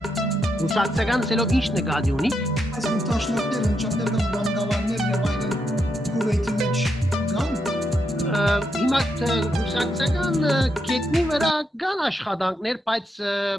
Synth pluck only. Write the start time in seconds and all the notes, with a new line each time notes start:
0.17 E5
0.44 D5
0.71 E5
0.97 G5
2.32 B4
2.86 D5
3.12 E5
3.39 D5
4.19 E5
4.46 D5
4.73 E5
5.00 F#5
5.26 D5
6.60 B4
7.14 D5
7.41 E5
7.67 D5
8.48 E5
8.75 E5
9.02 D5
9.29 E5
9.55 G5
10.89 A5
11.43 G5